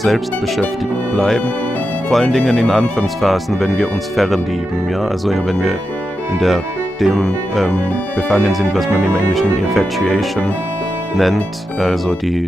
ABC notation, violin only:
X:1
M:6/8
L:1/16
Q:3/8=69
K:D
V:1 name="Violin"
g2 f e d2 B6 | e2 c f e2 c2 d e c2 | d6 z6 | B6 A6 |
B6 d6 | c6 B6 | e6 e2 g f e2 |]